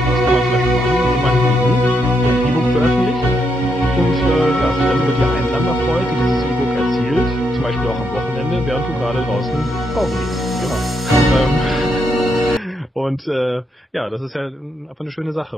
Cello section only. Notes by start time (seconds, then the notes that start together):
Already playing: F#4
1.63 B3
3.22 C#4
5.59 B3
7.16 B3
7.95 A#3
10.31 F#3
11.10 A#3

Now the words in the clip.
Das kann man zum Beispiel machen, jemand wie du ein E-Book veröffentlicht und äh, ja, sich dann über die Einnahmen erfreut, die dieses E-Book erzielt, zum Beispiel auch am Wochenende, während du gerade draußen laufen gehst. Ne? Genau. ähm, und äh, ja, das ist ja einfach eine schöne Sache.